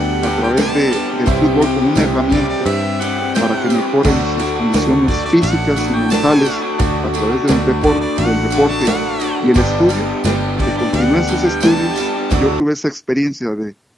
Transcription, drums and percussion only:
0.23 ride, tambourine
0.57 snare, ride, tambourine
0.93 ride, tambourine
1.26 kick, ride, tambourine
1.62 ride, tambourine
1.95 snare, ride, tambourine
2.30 kick, ride, tambourine
2.66 ride, tambourine
3.01 ride, tambourine
3.35 snare, ride, tambourine
3.70 ride, tambourine
4.04 kick, tambourine, crash
4.39 ride, tambourine
4.73 snare, ride, tambourine
5.08 kick, ride, tambourine
5.42 ride, tambourine
5.76 ride, tambourine
6.10 snare, ride, tambourine
6.44 ride, tambourine
6.79 kick, ride, tambourine
7.14 ride, tambourine
7.48 snare, ride, tambourine
7.81 kick, ride, tambourine
8.16 ride, tambourine
8.50 ride, tambourine
8.85 snare, ride, tambourine
9.20 ride, tambourine
9.54 kick, tambourine, crash
9.89 ride, tambourine
10.24 snare, ride, tambourine
10.59 kick, ride, tambourine
10.93 ride, tambourine
11.27 ride, tambourine
11.61 snare, ride, tambourine
11.96 ride, tambourine
12.31 kick, ride, tambourine

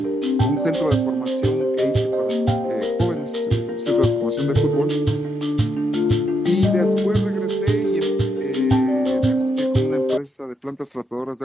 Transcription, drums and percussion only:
0.23 shekere
0.40 shekere
0.74 shekere
0.91 shekere
1.26 shekere
1.44 shekere
1.78 shekere
1.95 shekere
2.30 shekere
2.48 shekere
2.82 shekere
3.00 shekere
3.34 shekere
3.51 shekere
3.86 shekere
4.03 shekere
4.38 shekere
4.56 shekere
4.90 shekere
5.07 shekere
5.42 shekere
5.59 shekere
5.94 shekere
6.10 shekere
6.46 shekere
6.63 shekere
6.97 shekere
7.15 shekere
7.50 shekere
7.67 shekere
8.02 shekere
8.19 shekere
8.54 shekere
8.71 shekere
9.06 shekere
9.23 shekere
9.57 shekere
9.75 shekere
10.10 shekere

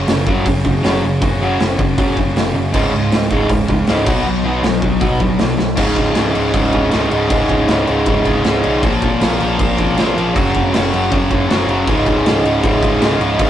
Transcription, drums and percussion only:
0.07 snare, open hi-hat
0.27 kick
0.46 kick, open hi-hat
0.65 kick
0.84 snare, open hi-hat
1.22 kick, open hi-hat
1.60 snare, open hi-hat
1.79 kick
1.98 kick, open hi-hat
2.17 kick
2.36 snare, open hi-hat
2.74 kick, crash
3.12 snare, open hi-hat
3.31 kick
3.49 kick, open hi-hat
3.68 kick
3.87 snare, open hi-hat
4.06 kick, crash
4.64 snare, open hi-hat
4.82 kick
5.01 kick, open hi-hat
5.20 kick
5.39 snare, open hi-hat
5.59 snare
5.77 kick, crash
5.96 kick, crash
6.15 snare, crash
6.35 crash
6.54 kick, crash
6.72 kick, crash
6.91 snare, crash
7.11 crash
7.30 kick, crash
7.49 kick, crash
7.68 snare, crash
7.87 crash
8.06 kick, crash
8.25 kick, crash
8.44 snare, crash
8.63 crash
8.83 kick, crash
9.02 kick, crash
9.21 snare, crash
9.40 crash
9.59 kick, crash
9.78 kick, crash
9.97 snare, crash
10.18 crash
10.36 kick, crash
10.55 kick, crash
10.74 snare, crash
10.93 crash
11.12 kick, crash
11.31 kick, crash
11.50 snare, crash
11.68 crash
11.87 kick, crash
12.06 kick, crash
12.26 snare, crash
12.45 crash
12.64 kick, crash
12.83 kick, crash
13.02 snare, crash
13.21 crash
13.39 kick, crash

